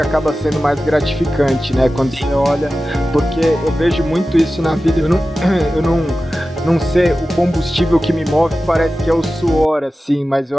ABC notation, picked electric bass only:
X:1
M:4/4
L:1/16
Q:1/4=124
K:Ab
V:1 name="Picked electric bass" clef=bass
A,,,2 z A,,, A,,,2 A,,,2 A,,,2 A,,,2 A,,,2 B,,,2- | B,,,2 z B,,, B,,,2 B,,,2 B,,,2 B,,,2 B,,,2 B,,,2 | D,,2 z D,, D,,2 D,,2 D,,2 D,,2 D,,2 D,,2 | F,,,2 z F,,, F,,,2 F,,,2 F,,,2 F,,,2 F,,,2 F,,,2 |
A,,,2 A,,,2 A,,,2 A,,,2 A,,,2 A,,,2 A,,,2 B,,,2 |]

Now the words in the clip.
acaba sendo mais gratificante, né? Quando Sim. você olha, porque eu vejo muito isso na vida. Eu não, eu não, não sei, o combustível que me move parece que é o suor, assim, mas eu